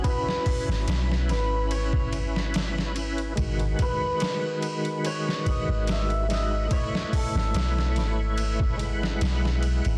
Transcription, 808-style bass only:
X:1
M:4/4
L:1/16
Q:"Swing 16ths" 1/4=72
K:G#phr
V:1 name="808-style bass" clef=bass
z3 G,,, B,,,2 G,,,8- G,,,2 | G,,,2 z8 z G,,,4- G,,, | z3 G,,, B,,,2 G,,,6 B,,,3 G,,, |]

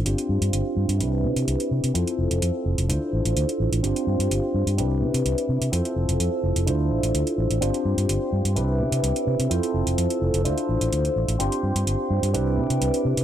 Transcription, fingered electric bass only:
X:1
M:4/4
L:1/16
Q:1/4=127
K:Gmix
V:1 name="Fingered electric bass" clef=bass
G,,, z G,, G,, G,,, z G,, G,, C,,2 C, C, C,, z C, C, | F,, z F,,, F,,, F,, z F,,, F,,, D,, z A,,, A,,, D,, z A,,, A,,, | G,,, z G,, G,, G,,, z G,, G,, C,,2 C, C, C,, z C, C, | F,, z F,,, F,,, F,, z F,,, F,,, D,,2 A,,, A,,, D,, z A,,, A,,, |
G,,, z G,, G,, G,,, z G,, G,, C,,2 C, C, C,, z C, C, | F,, z F,,, F,,, F,, z F,,, F,,, D,, z A,,, A,,, D,, z A,,, A,,, | G,,, z G,, G,, G,,, z G,, G,, C,,2 C, C, C,, z C, C, |]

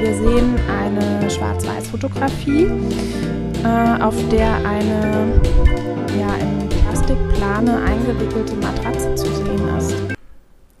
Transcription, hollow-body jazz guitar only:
X:1
M:4/4
L:1/8
Q:"Swing" 1/4=189
K:Gmix
V:1 name="Hollow-body jazz guitar"
z4 [G,B,FA] z2 [D,CFA] | z4 z [G,B,FA] z2 | z4 [E,_B,D]3 z | [G,^A,E] z6 z |
[G,B,FA] z4 [G,B,FA] z2 | [F,A,D] z2 [E,CD_A] z4 | z3 [G,CE] z2 [G,CE] z | [G,CE] z4 [G,CE] z2 |]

